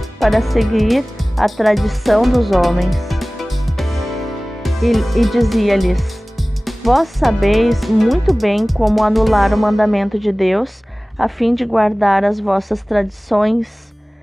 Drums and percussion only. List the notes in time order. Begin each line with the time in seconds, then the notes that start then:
0.03 closed hi-hat
0.22 closed hi-hat
0.32 kick, closed hi-hat, tambourine
0.51 closed hi-hat
0.61 kick, closed hi-hat, tambourine
0.79 kick, closed hi-hat
0.90 snare, closed hi-hat, tambourine
1.08 closed hi-hat
1.19 kick, closed hi-hat, tambourine
1.37 closed hi-hat
1.48 closed hi-hat, tambourine
1.66 closed hi-hat
1.77 kick, closed hi-hat, tambourine
1.95 closed hi-hat
2.06 snare, closed hi-hat, tambourine
2.24 snare, closed hi-hat
2.34 kick, closed hi-hat
2.53 closed hi-hat
2.64 closed hi-hat, tambourine
2.82 closed hi-hat
2.92 kick, closed hi-hat, tambourine
3.10 kick, closed hi-hat
3.21 snare, closed hi-hat, tambourine
3.39 closed hi-hat
3.50 open hi-hat, tambourine
3.68 kick, closed hi-hat
3.79 kick, snare, crash
4.65 kick, snare, crash
4.94 kick, closed hi-hat, crash, tambourine
5.12 closed hi-hat
5.23 closed hi-hat, tambourine
5.41 kick, closed hi-hat
5.52 snare, closed hi-hat, tambourine
5.70 closed hi-hat
5.81 closed hi-hat, tambourine
5.98 kick, closed hi-hat
6.09 closed hi-hat, tambourine
6.28 closed hi-hat
6.38 kick, closed hi-hat, tambourine
6.56 closed hi-hat
6.67 snare, closed hi-hat, tambourine
6.85 snare, closed hi-hat
6.96 open hi-hat
7.14 closed hi-hat
7.25 kick, closed hi-hat
7.43 closed hi-hat
7.54 closed hi-hat
7.71 kick, closed hi-hat
7.82 snare, closed hi-hat
8.00 closed hi-hat
8.11 closed hi-hat
8.29 kick, closed hi-hat
8.40 closed hi-hat
8.58 closed hi-hat
8.69 kick, closed hi-hat
8.87 closed hi-hat
8.98 snare, closed hi-hat
9.16 snare, closed hi-hat
9.27 kick, crash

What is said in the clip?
para seguir a tradição dos homens. E, e dizia-lhes: Vós sabeis muito bem como anular o mandamento de Deus, a fim de guardar as vossas tradições.